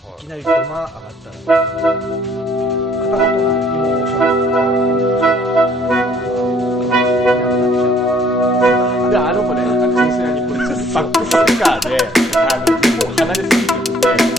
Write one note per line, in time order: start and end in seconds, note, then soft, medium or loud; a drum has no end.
0.30 11.11 B3 medium
0.30 5.68 G4 medium
0.30 5.68 E5 medium
0.47 0.57 E4 medium
0.47 0.57 B4 medium
0.47 0.57 E5 medium
1.48 1.58 E4 medium
1.48 1.58 B4 medium
1.48 1.58 E5 medium
1.82 1.88 E4 medium
1.82 1.88 B4 medium
1.82 1.88 E5 medium
3.18 3.28 E4 medium
3.18 3.28 B4 medium
3.18 3.28 E5 loud
4.20 4.29 E4 medium
4.20 4.29 B4 medium
4.20 4.29 E5 loud
4.53 4.60 E4 medium
4.53 4.60 B4 medium
4.53 4.60 E5 medium
5.21 5.31 E4 medium
5.21 5.31 B4 medium
5.21 5.31 E5 loud
5.55 5.61 E4 medium
5.55 5.61 B4 medium
5.55 5.61 E5 medium
5.72 11.11 F#4 medium
5.72 11.11 D#5 medium
5.89 5.99 B3 medium
5.89 5.99 F#4 medium
5.89 5.99 B4 medium
6.91 7.01 B3 medium
6.91 7.01 F#4 medium
6.91 7.01 B4 loud
7.25 7.31 B3 medium
7.25 7.31 F#4 medium
7.25 7.31 B4 medium
8.60 8.70 B3 medium
8.60 8.70 F#4 medium
8.60 8.70 B4 loud
9.96 10.02 B3 medium
9.96 10.02 F#4 medium
9.96 10.02 B4 medium
11.14 14.37 B3 medium
11.14 11.29 E4 loud
11.14 14.37 G4 medium
11.14 14.37 E5 medium
11.14 closed hi-hat medium
11.31 11.41 E4 medium
11.31 11.41 B4 medium
11.31 11.41 E5 medium
11.31 closed hi-hat medium
11.48 11.58 B4 medium
11.48 snare loud
11.48 closed hi-hat medium
11.65 11.80 E4 loud
11.65 closed hi-hat medium
11.82 closed hi-hat medium
11.99 12.09 B4 medium
11.99 closed hi-hat medium
12.16 12.31 E4 loud
12.16 snare loud
12.16 closed hi-hat medium
12.33 12.43 E4 medium
12.33 12.43 B4 medium
12.33 12.43 E5 loud
12.33 closed hi-hat medium
12.50 12.60 B4 medium
12.50 closed hi-hat medium
12.67 12.82 E4 loud
12.67 12.73 E4 medium
12.67 12.73 B4 medium
12.67 12.73 E5 medium
12.67 closed hi-hat medium
12.84 snare loud
12.84 closed hi-hat medium
13.01 13.11 B4 medium
13.01 closed hi-hat medium
13.18 13.33 E4 loud
13.18 closed hi-hat medium
13.35 closed hi-hat medium
13.52 13.62 B4 medium
13.52 snare loud
13.52 closed hi-hat medium
13.69 13.84 E4 loud
13.69 closed hi-hat medium
13.86 closed hi-hat medium
14.03 14.12 E4 medium
14.03 14.12 B4 medium
14.03 14.13 B4 medium
14.03 14.12 E5 medium
14.03 closed hi-hat medium
14.19 14.34 E4 loud
14.19 snare loud
14.19 closed hi-hat medium